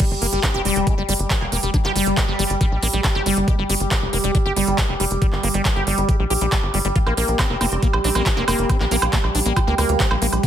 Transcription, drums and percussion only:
0.22 open hi-hat
0.33 closed hi-hat
0.43 kick, clap, closed hi-hat
0.65 open hi-hat
0.76 closed hi-hat
0.87 kick, closed hi-hat
1.09 open hi-hat
1.20 closed hi-hat
1.30 kick, clap, closed hi-hat
1.52 open hi-hat
1.63 closed hi-hat
1.74 kick, closed hi-hat
1.85 clap
1.96 open hi-hat
2.06 closed hi-hat
2.17 kick, clap, closed hi-hat
2.39 open hi-hat
2.50 closed hi-hat
2.61 kick, closed hi-hat
2.83 open hi-hat
2.93 closed hi-hat
3.04 kick, clap, closed hi-hat
3.26 open hi-hat
3.37 closed hi-hat
3.48 kick, closed hi-hat
3.69 open hi-hat
3.80 closed hi-hat
3.91 kick, clap, closed hi-hat
4.13 open hi-hat
4.24 closed hi-hat
4.35 kick, closed hi-hat
4.56 open hi-hat
4.67 closed hi-hat
4.78 kick, clap, closed hi-hat
5.00 open hi-hat
5.11 closed hi-hat
5.22 kick, closed hi-hat
5.33 clap
5.43 open hi-hat
5.54 closed hi-hat
5.65 kick, clap, closed hi-hat
5.87 open hi-hat
5.98 closed hi-hat
6.09 kick, closed hi-hat
6.30 open hi-hat
6.41 closed hi-hat
6.52 kick, clap, closed hi-hat
6.74 open hi-hat
6.85 closed hi-hat
6.96 kick, closed hi-hat
7.06 high woodblock
7.17 open hi-hat
7.28 closed hi-hat
7.39 kick, clap, closed hi-hat, high woodblock
7.61 open hi-hat, high woodblock
7.72 closed hi-hat
7.83 kick, closed hi-hat
7.93 high woodblock
8.04 open hi-hat
8.15 closed hi-hat, high woodblock
8.26 kick, clap, closed hi-hat
8.48 open hi-hat, high woodblock
8.59 closed hi-hat
8.70 kick, closed hi-hat, high woodblock
8.80 clap
8.91 open hi-hat
9.02 closed hi-hat, high woodblock
9.13 kick, clap, closed hi-hat
9.24 high woodblock
9.35 open hi-hat
9.46 closed hi-hat
9.56 kick, closed hi-hat, high woodblock
9.78 open hi-hat, high woodblock
9.89 closed hi-hat
10.00 kick, clap, closed hi-hat
10.11 high woodblock
10.22 open hi-hat
10.33 closed hi-hat, high woodblock
10.43 kick, closed hi-hat

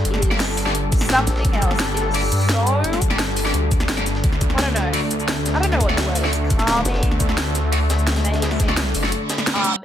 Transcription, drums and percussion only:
0.05 closed hi-hat
0.14 snare
0.22 kick, closed hi-hat, shaker
0.31 snare
0.40 snare, closed hi-hat
0.49 snare
0.57 closed hi-hat, open hi-hat, shaker
0.66 snare
0.75 closed hi-hat
0.92 kick, closed hi-hat, shaker
1.01 snare, shaker
1.10 snare, closed hi-hat
1.18 snare
1.27 snare, closed hi-hat, shaker
1.36 snare
1.45 kick, closed hi-hat
1.53 snare
1.62 kick, closed hi-hat, shaker
1.71 snare
1.80 snare, closed hi-hat
1.88 closed hi-hat
1.97 snare, closed hi-hat, shaker
2.14 closed hi-hat, open hi-hat
2.32 closed hi-hat, shaker
2.41 shaker
2.49 snare, closed hi-hat
2.67 closed hi-hat, shaker
2.84 closed hi-hat
2.93 snare, closed hi-hat
3.02 kick, closed hi-hat, shaker
3.10 snare, closed hi-hat
3.19 snare, closed hi-hat
3.28 snare
3.37 closed hi-hat, open hi-hat, shaker
3.45 snare
3.54 closed hi-hat
3.71 kick, closed hi-hat, shaker
3.80 snare, shaker
3.89 snare, closed hi-hat
3.98 snare, shaker
4.06 snare, closed hi-hat, shaker
4.15 snare
4.24 kick, closed hi-hat
4.32 snare
4.41 kick, closed hi-hat, shaker
4.50 snare
4.59 snare, closed hi-hat
4.67 closed hi-hat
4.76 snare, closed hi-hat, shaker
4.93 closed hi-hat, open hi-hat
5.11 closed hi-hat, shaker
5.20 shaker
5.28 snare, closed hi-hat
5.46 snare, closed hi-hat, shaker
5.54 snare
5.63 closed hi-hat
5.72 snare
5.81 kick, closed hi-hat, shaker
5.89 snare
5.98 snare, closed hi-hat
6.07 snare
6.15 closed hi-hat, open hi-hat, shaker
6.24 snare
6.33 closed hi-hat
6.50 kick, closed hi-hat, shaker
6.59 snare, shaker
6.68 snare, closed hi-hat
6.77 snare
6.85 snare, closed hi-hat, shaker
6.94 snare
7.03 kick, closed hi-hat
7.11 snare
7.20 kick, closed hi-hat, shaker
7.29 snare
7.38 snare, closed hi-hat
7.46 closed hi-hat
7.55 snare, closed hi-hat, shaker
7.72 closed hi-hat, open hi-hat
7.90 snare, closed hi-hat, shaker
7.99 shaker
8.07 snare, closed hi-hat
8.16 snare, closed hi-hat
8.25 closed hi-hat, shaker
8.34 snare, closed hi-hat
8.42 snare, closed hi-hat
8.51 snare
8.60 kick, snare, closed hi-hat, shaker
8.69 snare
8.77 snare, closed hi-hat
8.86 snare
8.95 closed hi-hat, open hi-hat, shaker
9.03 snare
9.12 closed hi-hat
9.29 snare, closed hi-hat, shaker
9.38 snare, shaker
9.47 snare, closed hi-hat
9.56 snare, closed hi-hat
9.64 snare, closed hi-hat, shaker
9.73 closed hi-hat

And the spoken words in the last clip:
is something else. It is so I don't know. I don't know what the word is. Calming, amazing, um,